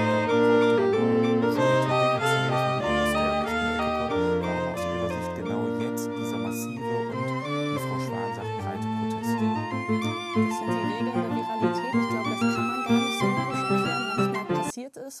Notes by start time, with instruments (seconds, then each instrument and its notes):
Already playing: cello A2, violin D#4, viola C5
0.29 cello A#2, violin D4 D6, viola A#4
0.61 violin D6
0.78 violin A#3, viola G4
0.93 cello A#2, violin C4 D6, viola A4
1.23 violin D6
1.42 violin D4, viola A#4
1.56 cello C3, violin D#4 A5, viola C5
1.88 violin G4 A5, viola D#5
2.20 cello C3, violin A4 A5, viola F5
2.51 violin G4 A5, viola D#5
2.83 cello D2, violin F4 A#5, viola D5
3.15 violin G4 A#5, viola D#5
3.46 cello D#2, violin A4 A#5, viola F5
3.78 violin G4 A#5, viola D#5
4.10 cello F2, violin D4 D6, viola A#4
4.42 violin D#4 D6, viola C5
4.76 cello F2, violin F4 D#6, viola D5
5.10 violin D#4 D#6, viola C5
5.44 cello A#2, violin D4 D6, viola A#4
5.80 violin D6
6.12 cello A#2, violin D6
6.47 violin D#6
6.79 cello A#2, viola A#3, violin A#4 A#5
7.11 cello C3, viola C4, violin C5 C6
7.44 cello D3, viola D4, violin D5 D6
7.76 cello C3, viola C4, violin C5 C6
8.09 cello A#2, viola A#3, violin A#4 A#5
8.41 cello A2, viola A3, violin A4 A5
8.59 cello G2, viola G3, violin G4 G5
8.74 cello A2, viola A3, violin A4 A5
9.23 cello A#2, viola A#3, violin A#4 A#5
9.37 cello A2, viola A3, violin F4 A5
9.55 cello A2, viola D#4, violin A#5
9.70 cello A2, viola C4, violin C6
9.87 cello A2, viola A3
10.02 cello A2, viola D#4, violin D6
10.33 cello A2, viola A3, violin C6
10.51 violin A5
10.65 cello A#2, viola F3, violin A#5
10.83 cello A#2, viola D4
10.99 cello A#2, viola A#3
11.14 cello A#2, viola F3, violin G5
11.29 cello A#2, viola D4, violin A5
11.61 cello A#2, viola F3
11.78 violin A#5
11.92 cello A#2, viola A#3, violin G4 C6
12.09 cello A#2, viola F4
12.25 cello A#2, viola D4, violin D6
12.40 cello A#2, viola A#3, violin F6
12.55 cello A#2, viola F4, violin E6
12.89 cello A#2, viola A#3, violin D6
13.20 cello C3, viola G3, violin C6
13.37 cello C3, viola E4
13.53 cello C3, viola C4, violin E6
13.69 cello C3, viola G3
13.85 cello C3, viola E4, violin F6
14.17 cello C3, viola G3, violin E6
14.34 violin C6
14.50 cello D3, viola F3, violin F4 A5
14.65 cello D3, viola D4